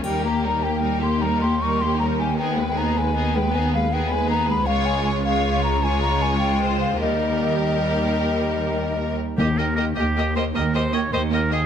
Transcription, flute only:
\new Staff \with { instrumentName = "Flute" } { \time 12/8 \key ees \mixolydian \tempo 4. = 103 g''8 bes''8 bes''8 g''4 c'''8 bes''8 c'''8 des'''8 c'''8 bes''8 aes''8 | g''8. g''16 bes''8 aes''4 g''8 aes''8 f''8 g''8 aes''8 bes''8 ces'''8 | f''8 aes''8 aes''8 f''4 bes''8 aes''8 bes''8 aes''8 g''4 f''8 | ees''1~ ees''4. r8 |
r1. | }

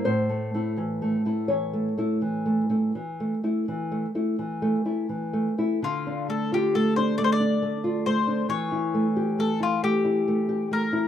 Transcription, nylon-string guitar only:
\new Staff \with { instrumentName = "Nylon-string guitar" } { \time 12/8 \key d \minor \tempo 4. = 43 << { c''4. cis''2. r4. | r1. | } \\ { a,16 a16 <a e'>16 e16 a16 <a e'>16 e16 a16 <a e'>16 e16 a16 <a e'>16 e16 a16 <a e'>16 e16 a16 <a e'>16 e16 a16 <a e'>16 e16 a16 <a e'>16 | d16 d'16 a16 f'16 a16 d'16 a16 d'16 a16 f'16 a16 d'16 e16 e'16 a16 g'16 a16 e'16 a16 e'16 a16 g'16 a16 e'16 | } >> }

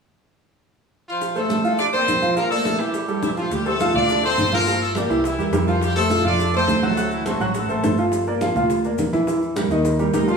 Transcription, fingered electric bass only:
\new Staff \with { instrumentName = "Fingered electric bass" } { \clef bass \time 4/4 \key d \minor \tempo 4 = 208 r1 | r1 | r1 | d,4. d,4. g,,4~ |
g,,4. c,4 e,8 f,4~ | f,4. f,4. d,4~ | d,4. a,,4 a,,8 g,,4~ | g,,4. d,4. e,4~ |
e,4. ees,4. d,4 | }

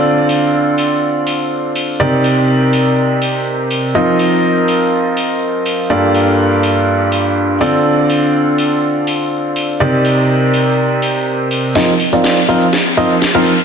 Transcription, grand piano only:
\new Staff \with { instrumentName = "Grand piano" } { \time 4/4 \key c \dorian \tempo 4 = 123 <d c' d' f' a' d''>1 | <c c' ees' g' bes' d''>1 | <f c' ees' f' bes' ees''>1 | <g, bes f' g' a' d''>2.~ <g, bes f' g' a' d''>8 <d c' d' f' a' d''>8~ |
<d c' d' f' a' d''>1 | <c c' ees' g' bes' d''>1 | <f c' ees' f' bes' ees''>16 r8 <f c' ees' f' bes' d''>8 r16 <f c' ees' f' bes' f''>16 r8. <f c' ees' f' bes' ees''>16 r8 <f c' ees' f' bes' f''>16 r8 | }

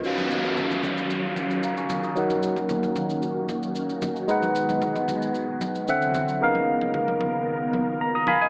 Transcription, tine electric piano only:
\new Staff \with { instrumentName = "Tine electric piano" } { \time 4/4 \key ees \minor \tempo 4 = 113 << { r2. <f'' bes''>16 <aes'' des'''>8 <bes'' ees'''>16~ | <bes'' ees'''>16 r2. r8. | r1 | r2. bes''16 <bes'' ees'''>16 <f'' aes'' ces'''>16 <ees'' aes''>16 | } \\ { <ees des' ges' f''>1 | <ges ees' bes' ges''>1 | <aes ees' ces'' ges''>2. <d c' e'' fis''>4 | <des ces' ees' bes' f''>1 | } >> }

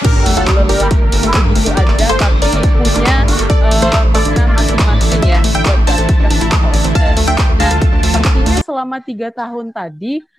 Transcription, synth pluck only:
\new Staff \with { instrumentName = "Synth pluck" } { \time 4/4 \key g \dorian \tempo 4 = 139 <g' bes'>8 r16 <f' a'>8 r16 <g' bes'>2~ <g' bes'>16 r16 | <bes' d''>8 r16 <a' c''>8 r16 <bes' d''>2~ <bes' d''>16 r16 | <a' d''>8 r16 <a' c''>8 r16 <a' d''>2~ <a' d''>16 r16 | <c'' e''>8 r16 <e'' g''>8 r16 <c'' a''>2~ <c'' a''>16 r16 |
<f'' a''>8 r16 <e'' g''>8 r16 <f'' a''>2~ <f'' a''>16 r16 | }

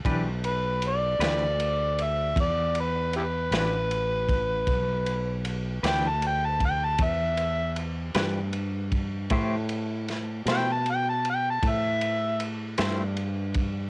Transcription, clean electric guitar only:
\new Staff \with { instrumentName = "Clean electric guitar" } { \time 12/8 \key e \minor \tempo 4. = 52 <e d' g' b'>8 r4 <e d' g' b'>8 r2 r8 <e d' g' b'>8 r4 | r4. <e d' g' b'>8 r2 r8 <e d' g' b'>8 r4 | <a e' g' c''>8 r4 <a e' g' c''>8 r2 r8 <a e' g' c''>8 r4 | }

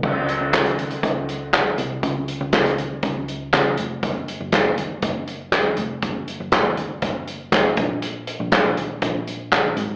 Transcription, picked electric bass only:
\new Staff \with { instrumentName = "Picked electric bass" } { \clef bass \time 4/4 \key des \major \tempo 4 = 120 des,8. des,16 des,4 des,4. c,8 | des,8. des,16 des,4 des,4 des,8 f,,8 | ges,,8. ges,,16 ges,,4 ges,,4. f,,8 | ges,,8. ges,,16 ges,,4 ges,,4 ges,,8 bes,,8~ |
bes,,8. bes,,16 bes,,4 bes,,4. aes,,8 | }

